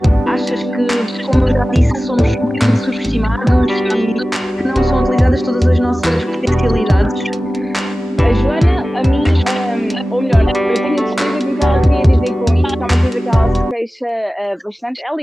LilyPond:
<<
  \new Staff \with { instrumentName = "Tine electric piano" } { \time 4/4 \key a \dorian \tempo 4 = 70 <g b c' d'>4. <g b c' d'>4 <g b c' d'>4. | <g b d' fis'>4. <g b d' fis'>8 r4. <g b d' fis'>8 | <g b c' d'>4. <g b c' d'>4 <g b c' d'>4. | <g b d' fis'>4. <g b d' fis'>8 r4. <g b d' fis'>8 | }
  \new Staff \with { instrumentName = "Tenor saxophone" } { \clef bass \time 4/4 \key a \dorian r16 e16 e16 r2. r16 | r16 g8 r2 r16 e16 e16 r8 | r4. e8 d16 d16 r4. | r16 g8 a16 a16 r2 r8. | }
  \new Staff \with { instrumentName = "Analog synth bass" } { \clef bass \time 4/4 \key a \dorian a,,16 r4 r16 g,,16 r16 a,16 r16 a,16 a,16 a,16 r16 a,,16 r16 | e,,16 r4 r16 d,,16 r16 e,16 r16 e,16 e,16 e,16 r16 e,,16 r16 | a,,16 r4 r16 g,,16 r4 e,16 r4 | e,,16 r4 r16 d,,16 r16 e,16 r16 e,16 e,16 e,16 r16 e,,16 r16 | }
  \new DrumStaff \with { instrumentName = "Drums" } \drummode { \time 4/4 <hh bd>8 hh8 <hc hh>8 <hh bd>8 <hh bd>8 <hh bd>8 <hc hh>8 hh8 | <hh bd>8 hh8 <hc hh>8 hh8 <hh bd>8 hh8 <hc hh>8 hh8 | <hh bd>8 hh16 hh16 <hc hh>8 <hh bd>8 <hh bd>8 <hh bd>16 hc16 <hc hh>8 hh8 | <hh bd>16 hh16 hh16 hh16 <hc hh>16 hh16 hh16 <hh bd>16 <hh bd>16 hh16 hh16 hh16 <hc hh>16 hh16 <hh bd>16 hh16 | }
>>